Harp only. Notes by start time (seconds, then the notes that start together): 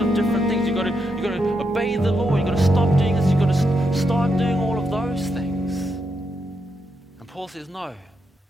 Already playing: F#1 G#3 B3
0.28 A#3
0.82 B3
1.38 G#3
1.98 F#1
2.28 C#2
2.57 F#2
2.91 C#3
3.25 F#3
3.61 A#3
3.95 C#4
4.32 F#4